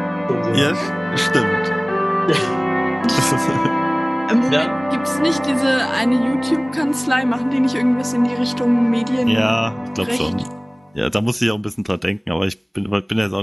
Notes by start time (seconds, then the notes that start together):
Already playing: G2 F3 B3 D4
0.24 F3 B3
0.81 G2 F3 B3 A4
1.36 F3 B3
1.88 F3 B3 G4
2.42 G2 E3 C4 F#4
3.01 E3 C4 E4
3.64 E3 C4
4.33 G2 E3 C4 D4
5.09 E3 C4
5.94 E3 C4
6.77 G2 D3 B3